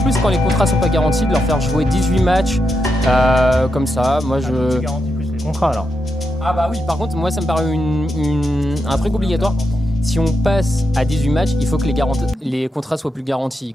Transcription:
0.00 0.80 A1 medium
0.00 3.52 A2 medium
0.00 12.34 A3 medium
0.00 5.13 C4 medium
0.00 3.52 B4 medium
0.00 3.53 G5 medium
0.00 cabasa medium
0.15 cross-stick medium
0.15 cabasa medium
0.34 cabasa soft
0.49 mid tom medium
0.68 cabasa medium
0.82 1.47 A1 medium
0.82 cabasa medium
1.35 mid tom medium
1.35 cabasa medium
1.50 1.80 G1 loud
1.50 cabasa medium
1.69 cabasa soft
1.84 2.48 A1 loud
2.02 cabasa medium
2.17 kick loud
2.17 cabasa medium
2.35 cabasa medium
2.52 2.68 A1 medium
2.69 2.83 G1 medium
2.69 cabasa medium
2.84 3.49 A1 medium
2.84 cross-stick medium
2.84 cabasa medium
3.02 mid tom medium
3.02 cabasa medium
3.37 cabasa medium
3.52 8.89 D2 medium
3.52 8.92 D3 medium
3.52 cabasa medium
4.04 cabasa medium
4.20 cabasa medium
4.61 8.92 C5 medium
4.71 9.91 E4 medium
4.71 cabasa soft
4.88 cabasa medium
5.30 8.91 F#5 medium
5.39 cabasa soft
5.54 cabasa medium
5.73 cabasa soft
6.07 cabasa soft
6.21 cabasa medium
6.75 cabasa soft
6.89 cabasa medium
7.41 cabasa medium
7.57 cabasa medium
8.09 cabasa soft
8.24 cabasa medium
8.43 cabasa soft
8.76 cabasa soft
8.91 12.34 A1 medium
8.91 12.34 A2 medium
8.91 cabasa medium
9.15 12.34 C4 medium
9.44 cabasa soft
9.59 cabasa medium
10.11 cabasa medium
10.27 cabasa medium
10.33 12.34 B4 medium
10.78 cabasa soft
10.94 cabasa medium
11.07 12.34 G5 medium
11.12 cabasa soft
11.46 cabasa soft
11.61 cabasa medium
11.79 cabasa soft
12.14 cabasa soft
12.28 cabasa medium

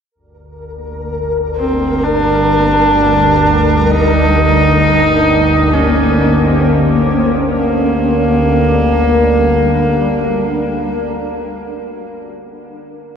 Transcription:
0.12 7.58 G1 medium
0.12 7.58 D2 medium
0.12 3.88 G3 medium
0.12 7.59 A#4 medium
0.80 5.34 A#4 medium
1.56 2.05 C4 medium
1.72 3.87 D4 medium
2.04 3.92 D4 medium
3.88 7.59 A#3 medium
3.88 5.75 D#4 loud
4.82 7.58 C#4 medium
5.14 7.58 C5 medium
5.73 6.65 C#4 medium
7.59 11.10 G1 medium
7.59 11.10 D2 medium
7.59 11.09 G3 medium
7.59 11.09 A#3 medium
7.71 11.22 D4 medium
7.84 11.35 A#4 medium

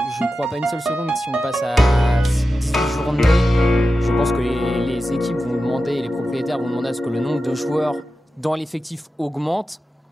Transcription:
0.00 0.18 G#5 loud
0.21 0.41 F5 medium
0.43 0.63 A#5 medium
0.63 0.84 F5 medium
0.86 1.07 D#5 loud
1.09 1.30 G#5 loud
1.34 1.54 D#5 loud
1.54 1.76 C#5 medium
1.77 3.19 B1 loud
1.77 2.07 F#3 soft
1.77 2.06 A3 soft
1.77 3.22 A3 medium
1.77 3.22 C#4 medium
1.77 2.06 D#4 medium
1.77 3.22 D#4 medium
1.77 2.22 G#4 medium
1.77 2.23 B4 loud
1.77 kick medium
1.77 snare loud
1.77 ride medium
2.25 ride medium
2.74 3.04 F#3 medium
2.74 3.03 A3 medium
2.74 3.03 D#4 medium
2.74 snare soft
2.74 ride medium
3.19 7.97 A#2 medium
3.19 crash medium
3.23 7.97 A#1 medium
3.23 8.01 F3 medium
3.23 8.03 A#3 medium
3.23 8.00 C#4 medium
3.23 8.00 F4 medium
3.23 8.01 A#4 medium
3.23 kick loud
3.29 8.07 C#4 medium

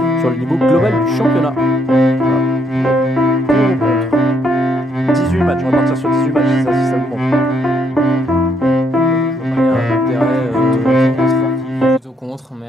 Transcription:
0.00 0.39 E3 medium
0.00 0.29 E4 medium
0.45 0.59 C3 medium
0.61 0.77 C4 medium
0.76 1.05 A#2 medium
0.93 1.09 E4 medium
1.08 1.51 C3 medium
1.24 1.41 D4 medium
1.56 1.85 C3 medium
1.56 1.73 E4 medium
1.89 2.17 C3 medium
1.89 2.05 C4 medium
2.20 2.64 C3 medium
2.20 2.52 E4 medium
2.69 2.97 C3 medium
2.85 3.01 C4 medium
3.01 3.43 C3 medium
3.16 3.33 E4 medium
3.49 3.77 C3 medium
3.49 3.65 D4 medium
3.81 4.09 A#2 medium
3.81 3.97 E4 medium
4.13 4.27 C3 medium
4.13 4.29 D4 medium
4.45 4.87 C3 medium
4.45 4.77 F4 medium
4.92 5.07 C3 medium
5.08 5.25 D4 medium
5.25 5.53 F2 medium
5.40 5.57 F4 medium
5.58 6.00 C3 medium
5.73 5.89 D4 medium
6.04 6.33 C3 medium
6.04 6.21 E4 medium
6.36 6.65 C3 medium
6.36 6.52 D4 medium
6.67 7.11 C3 medium
6.67 7.00 F4 medium
7.16 7.45 C3 medium
7.32 7.49 D4 medium
7.48 7.91 C3 medium
7.64 7.80 F4 medium
7.97 8.26 C3 medium
7.97 8.13 D4 medium
8.28 8.57 F2 medium
8.28 8.45 E4 medium
8.61 8.75 C3 medium
8.61 8.78 C4 medium
8.93 9.36 E3 medium
8.93 9.26 E4 medium
9.41 9.55 C3 medium
9.57 9.73 C4 medium
9.72 10.01 A#2 medium
9.90 10.06 E4 medium
10.04 10.47 C3 medium
10.21 10.37 D4 medium
10.54 10.82 C3 medium
10.54 10.70 E4 medium
10.85 11.13 C3 medium
10.85 11.02 C4 medium
11.17 11.60 C3 medium
11.17 11.50 E4 medium
11.64 11.93 C3 medium
11.81 11.98 C4 medium

